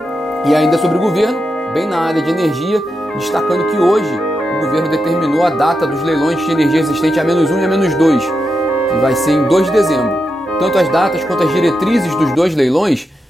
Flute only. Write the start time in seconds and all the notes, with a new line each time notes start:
0.02 F5
1.00 D#5
2.87 D#6
3.09 C6
3.32 D#6
3.54 C6
3.74 D#6
3.96 C6
4.17 D#6
4.38 C6
4.62 D#6
4.83 C6
5.04 D#6
5.26 C6
5.46 G5
5.69 A#5
5.88 G5
6.11 A#5
6.31 G5
6.54 A#5
6.77 G5
7.01 A#5
7.23 G5
7.45 A#5
7.66 G5
7.86 A#5
8.07 G5
8.27 A#5
8.47 G5
8.68 A#5
8.89 G5
9.10 A#5
9.29 G5
9.49 A#5
9.68 G5
9.87 A#5
10.08 G5
10.29 A#5
10.49 C6
10.70 G#5
10.88 C6
11.09 G#5
11.30 C6
11.50 G#5
11.68 C6
11.89 G#5
12.08 C6
12.28 G#5